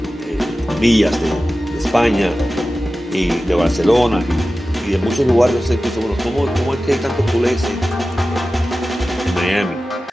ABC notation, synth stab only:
X:1
M:4/4
L:1/16
Q:"Swing 16ths" 1/4=166
K:Fdor
V:1 name="Synth stab"
z6 z [E,F,B,CD] z6 [E,F,B,CD] z | z6 z [E,F,B,CD] z2 [E,F,B,CD] z [E,F,B,CD] z3 | z6 z [E,F,B,CD] z2 [E,F,B,CD] z2 [E,F,B,CD] z [E,F,B,CD] | z6 z [A,B,EFG] z2 [A,B,EFG] z [A,B,EFG] z3 |
z6 z [A,B,EFG] z6 [A,B,EFG] z | z6 z [A,B,EFG] z2 [A,B,EFG] z [A,B,EFG] z3 | z6 z [A,B,EFG] z2 [A,B,EFG] z2 [A,B,EFG] z2 |]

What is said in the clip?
eh, millas de, de España y de Barcelona y, y de muchos lugares. Entonces tú dices, bueno, ¿cómo, cómo es que hay tantos culés en, en, en, en Miami?